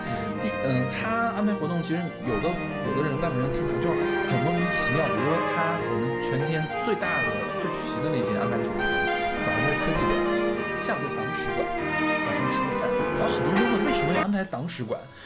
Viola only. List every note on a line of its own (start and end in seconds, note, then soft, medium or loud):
0.00 0.36 D#4 medium
0.37 0.70 C5 medium
0.68 1.01 A#4 medium
1.00 1.94 G4 medium
2.85 3.45 G4 medium
3.43 4.58 F4 medium
4.59 5.19 G4 medium
5.18 5.81 G#4 loud
5.79 6.35 F4 medium
6.41 6.49 A#4 medium
6.72 7.02 G#4 medium
7.02 7.64 G4 medium
7.63 8.24 D#4 medium
8.22 8.53 G4 medium
8.51 9.37 F4 medium
9.37 9.97 D#4 loud
9.96 10.56 F4 loud
10.56 11.47 G4 medium
11.80 13.00 G3 medium
12.99 14.14 F3 loud
14.15 14.23 G3 loud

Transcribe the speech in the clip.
嗯第嗯，他安排活动其实有的有的人外面人听起来就很莫名其妙，比如说他我们全天最大的最取奇的那天安排了什么活动呢？早上在科技馆，下午在党史馆，晚上吃个饭。然后很多人就问为什么要安排党史馆？